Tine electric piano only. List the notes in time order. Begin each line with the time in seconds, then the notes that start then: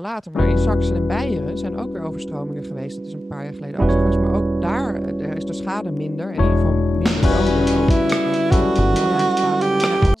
0.35 G3 C#4 E4 F#4 B4
3.78 G3 C#4 E4 F#4 B4
3.89 C#5
6.37 G3 D4 E4 F#4 C#5
6.43 G#3
7.23 G3 C#4 E4 F#4 B4
8.52 F#3 C#4 E4 A4 F#5
8.58 G3